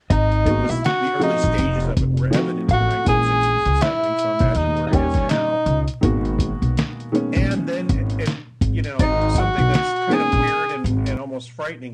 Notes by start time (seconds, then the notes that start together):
0.10 G#1 D#4 D#5, kick, closed hi-hat
0.32 closed hi-hat
0.46 D#3 G#3 A#3 B3 F#4, kick, closed hi-hat
0.69 B1 E4 E5, closed hi-hat
0.84 F#4 F#5, snare, closed hi-hat
1.07 closed hi-hat
1.19 F3 A3 C4 D#4 F#4, closed hi-hat
1.23 D#5
1.42 A#1, kick, closed hi-hat
1.58 F1, closed hi-hat
1.80 closed hi-hat
1.97 F1, kick, closed hi-hat
2.17 closed hi-hat
2.30 F3 A3 C4 D#4 F#4, closed hi-hat
2.35 snare
2.69 A1 F#5, kick, closed hi-hat
2.73 F#4
2.91 closed hi-hat
3.05 A#1 E3 G#3 A#3 C#4 G#4 G#5, kick, closed hi-hat
3.28 closed hi-hat
3.43 closed hi-hat
3.65 C#2, closed hi-hat
3.81 E4 E5, snare, closed hi-hat
4.03 closed hi-hat
4.19 closed hi-hat
4.39 B1, kick, closed hi-hat
4.55 D#2 D#4 D#5, closed hi-hat
4.77 closed hi-hat
4.87 D#3 D#4 D#5
4.92 D#2 G3 A#3 C#4 G4 C#5, kick, closed hi-hat
5.14 kick, snare, closed hi-hat
5.29 D#4 D#5, snare, closed hi-hat
5.66 C#2, closed hi-hat
5.88 closed hi-hat
6.01 G#1 D#3 G#3 A#3 B3 F#4, kick, closed hi-hat
6.25 closed hi-hat
6.39 kick, closed hi-hat
6.62 B1, closed hi-hat
6.77 snare, closed hi-hat
7.00 closed hi-hat
7.12 D#3 G#3 A#3 B3 C#4, closed hi-hat
7.35 A#1, kick, closed hi-hat
7.51 closed hi-hat
7.73 closed hi-hat
7.89 G#1, kick, closed hi-hat
8.10 closed hi-hat
8.26 snare, closed hi-hat
8.61 G#1, kick, closed hi-hat
8.84 closed hi-hat
8.99 G#1 D#4 D#5, kick, closed hi-hat
9.21 closed hi-hat
9.35 F#5, kick, closed hi-hat
9.40 F#4
9.58 B1, closed hi-hat
9.74 snare, closed hi-hat
9.96 closed hi-hat
10.08 D#3 G#3 A#3 B3 C#4, closed hi-hat
10.13 G#4 G#5
10.32 A#1, kick, closed hi-hat
10.47 closed hi-hat
10.69 closed hi-hat
10.84 G#1, closed hi-hat
11.06 closed hi-hat